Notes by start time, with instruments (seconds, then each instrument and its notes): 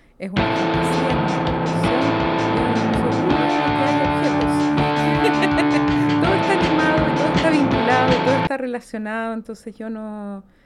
0.37 picked electric bass A1, overdriven electric guitar A2 E3 A3 C4 E4 A4, kick
0.56 closed hi-hat
0.74 picked electric bass E2, kick
0.93 closed hi-hat
1.10 picked electric bass D2, kick
1.28 closed hi-hat
1.37 picked electric bass C2
1.47 kick
1.66 closed hi-hat
1.74 picked electric bass A1
1.83 overdriven electric guitar A2 E3 A3 C4 E4, kick
1.87 overdriven electric guitar A4
2.01 picked electric bass A1, closed hi-hat
2.20 kick
2.38 picked electric bass A1, closed hi-hat
2.57 kick
2.66 picked electric bass A2
2.75 closed hi-hat
2.94 kick
3.03 picked electric bass A1
3.12 closed hi-hat
3.29 picked electric bass D2, overdriven electric guitar D3 A3 D4 F#4, kick
3.33 overdriven electric guitar A4
3.49 closed hi-hat
3.68 picked electric bass A1, kick
3.86 closed hi-hat
4.05 picked electric bass F#2, kick
4.24 closed hi-hat
4.32 picked electric bass F#2
4.41 kick
4.60 closed hi-hat
4.69 picked electric bass D2
4.77 overdriven electric guitar D3 A3 D4 F#4 A4, kick
4.96 picked electric bass D2, closed hi-hat
5.15 kick
5.33 picked electric bass D2, closed hi-hat
5.51 kick
5.61 picked electric bass D3
5.70 picked electric bass C2, closed hi-hat
5.88 picked electric bass B1, kick, snare
6.06 picked electric bass A1, snare
6.23 picked electric bass A1, overdriven electric guitar A2 E3 A3 C4 E4 A4, kick
6.43 closed hi-hat
6.61 picked electric bass E2, kick, snare
6.79 closed hi-hat
6.98 picked electric bass D2, kick
7.16 closed hi-hat
7.25 picked electric bass C2
7.35 kick, snare
7.53 closed hi-hat
7.63 picked electric bass A1
7.71 overdriven electric guitar A2 E3 A3 C4 E4 A4, kick
7.90 picked electric bass A1, closed hi-hat
8.08 kick, snare
8.25 picked electric bass A1, closed hi-hat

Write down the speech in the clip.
es una fantasía, es una perversión. Yo incluso dudo de que haya objetos. todo está animado y todo está vinculado y todo está relacionado, entonces yo no,